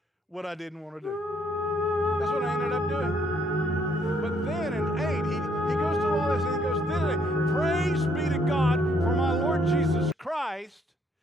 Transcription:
1.01 F2 D#3 G#3 G4
1.17 G#4
1.35 D#4
2.22 A#3
3.01 F#4
4.00 A#4
4.12 G#4
4.63 C5
4.76 G#4
4.99 G#4
7.00 F#4
8.01 F4
8.51 F#4
8.99 F4

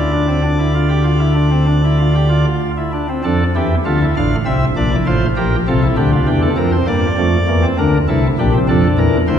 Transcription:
Already playing: D2 D3 E4 D5
0.13 D4
0.28 C4
0.44 D4
0.59 E4
0.75 F4
0.90 G4
1.04 F4
1.19 E4
1.34 D4
1.51 C4
1.67 D4
1.84 E4
2.00 F4
2.15 G4
2.29 F4
2.77 E4
2.93 D4
3.09 C4
3.24 F2 F3 D4 A4
3.56 E2 E3 E4 G4
3.85 D2 D3 F4 A4
4.01 E4
4.16 A1 A2 D4 F5
4.45 C2 C3 C4 E5
4.76 A#1 A#2 D4 D5
4.92 E4
5.06 A1 A2 F4 C5
5.37 A#1 A#2 G4 A#4
5.67 C2 C3 F4 A4
5.83 E4
5.97 D2 D3 D4 G4
6.13 F4
6.27 E2 E3 G4
6.42 A4
6.57 F2 F3 C4 A#4
6.72 C5
6.87 G2 G3 A#3 D5
7.17 F2 F3 A3
7.48 E2 E3 A#3
7.63 C4
7.78 D2 D3 D4 A#4
8.08 C2 C3 E4 A4
8.39 A#1 A#2 D4 G4
8.54 C4
8.68 F2 F3 D4 A4
8.98 E2 E3 A#4
9.28 D2 D3 E4 C5

